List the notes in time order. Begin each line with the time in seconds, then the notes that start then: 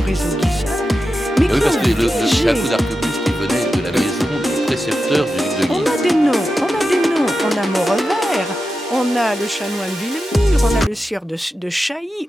0.07 G1 A#3 D4 F4 G4 A#4, closed hi-hat
0.19 D4, open hi-hat
0.31 G1 A#3 D4 F4 G4 A#4, closed hi-hat
0.43 F4, kick, snare, closed hi-hat
0.55 G1 A#3 D4 F4 G4 A#4
0.59 A4
0.66 G4, open hi-hat
0.78 G2 A#3 D4 F4 G4 A#4, closed hi-hat
0.90 D#1 A#3 D#4 F4 G4 A#4, kick, snare, closed hi-hat
1.02 closed hi-hat
1.06 A4
1.13 G4, open hi-hat
1.25 D#1 A#3 D#4 F4 G4 A#4, closed hi-hat
1.37 kick, snare, closed hi-hat
1.49 D#1 A#3 D#4 F4 G4 A#4, open hi-hat
1.61 A#4, open hi-hat
1.73 D#1 A#3 D#4 F4 G4 C5, closed hi-hat
1.84 A#3 D#4 F4 G4 A#4, kick, snare, closed hi-hat
1.96 A#3 D#4 F4 G4 A#4, closed hi-hat
2.08 D#1 A#3 D#4 F4 G4 A#4, open hi-hat
2.20 D#1 A#3 D#4 F4 G4 D#5, closed hi-hat
2.32 D#2 A#3 D#4 F4 G4 A4 A#4, kick, snare, closed hi-hat
2.55 D#2 A#3 D#4 F4 G4 A#4 D#5, open hi-hat
2.67 D#2 A#3 D#4 F4 G4 A#4, closed hi-hat
2.79 G1 A#3 D4 F4 G4 A#4, kick, snare, closed hi-hat, riser, shaker
2.91 closed hi-hat, shaker
3.02 A#4, snare, open hi-hat, shaker
3.14 G1 A#3 D4 F4 G4 A#4, closed hi-hat, shaker
3.26 kick, snare, closed hi-hat, shaker
3.38 G1 A#3 D4 F4 G4 A#4
3.50 D5, snare, open hi-hat, shaker
3.61 G1 A#3 D4 F4 G4 C5, closed hi-hat, shaker
3.73 G1 A#3 D4 F4 G4 A#4, kick, snare, closed hi-hat, shaker
3.85 closed hi-hat
3.97 G4, snare, open hi-hat, shaker
4.09 G1 A#3 D4 F4 G4 A#4, closed hi-hat, shaker
4.20 A#4, kick, snare, closed hi-hat, shaker
4.32 G2 A#3 D4 F4 G4 A#4
4.44 C5, snare, open hi-hat, shaker
4.56 G2 A#3 D4 F4 G4 C5, closed hi-hat, shaker
4.68 C2 A#3 D4 F4 G4 A#4, kick, snare, closed hi-hat, shaker
4.80 closed hi-hat, shaker
4.91 C5, snare, open hi-hat, shaker
5.03 C2 A#3 D4 F4 G4 A#4, closed hi-hat, shaker
5.15 kick, snare, closed hi-hat, shaker
5.27 C2 A#3 D4 F4 G4 A#4, open hi-hat, shaker
5.39 D#5, snare, open hi-hat, shaker
5.50 C2 A#3 D4 F4 G4 C5, closed hi-hat, shaker
5.62 C2 A#3 D4 F4 G4 A#4, kick, snare, closed hi-hat, shaker
5.74 closed hi-hat, shaker
5.86 D#4, snare, open hi-hat, shaker
5.98 C2 A#3 D4 F4 G4 A#4, closed hi-hat, shaker
6.09 F4, kick, snare, closed hi-hat, shaker
6.21 C2 A#3 D4 F4 G4 A#4
6.33 G4, snare, open hi-hat, shaker
6.40 F4
6.45 G1 A#3 D4 F4 G4 C5, closed hi-hat, shaker
6.57 G1 A#3 D4 F4 G4 A#4, kick, snare, closed hi-hat, shaker
6.69 snare, closed hi-hat, shaker
6.80 G4, snare, open hi-hat, shaker
6.92 A#3 D4 F4 G4 A#4, snare, closed hi-hat, shaker
7.04 G1 A#3 D4 F4 G4 A#4, kick, snare, closed hi-hat, shaker
7.16 snare
7.28 A#4, snare, open hi-hat, shaker
7.39 A#3 D4 F4 G4 A#4, snare, closed hi-hat, shaker
7.51 A#3 D4 F4 G4 A#4, kick, snare, closed hi-hat, shaker
7.63 snare, closed hi-hat
7.75 F4, snare, open hi-hat, shaker
7.87 A#3 D4 F4 G4 A#4, snare, closed hi-hat, shaker
7.98 A#3 D4 F4 G4 A4 A#4, kick, snare, closed hi-hat, shaker
8.10 snare
8.22 A#4, snare, open hi-hat, shaker
8.34 A#3 D4 F4 G4 A#4, snare, closed hi-hat, shaker
8.46 A#3 D4 F4 G4 A#4
8.69 A#3 D4 F4 G4 A#4
8.93 A#3 D4 F4 G4 A#4
9.17 A#3 D4 F4 G4 A#4
9.40 A#3 D4 F4 G4 A#4
9.64 A#3 D4 F4 G4 A#4
9.87 A#3 D4 F4 G4 A#4
10.11 A#3 D4 F4 G4 A#4
10.35 G1 A#3 D4 F4 G4 A#4, kick, closed hi-hat, crash, shaker
10.47 closed hi-hat, shaker
10.58 open hi-hat, shaker
10.70 G1 A#3 D4 F4 G4 A#4, closed hi-hat, shaker
10.82 kick, clap, closed hi-hat, shaker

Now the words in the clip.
réseau Guisard, mais Oui, qui parce ont que le- le- c'est un vigé- coup d'arquebus qui venait de la maison du précepteur du duc de Guise. on a des noms, on a des noms. On a Maurevert, on a le chanoine Villemur, on a le sieur de, de Chailly.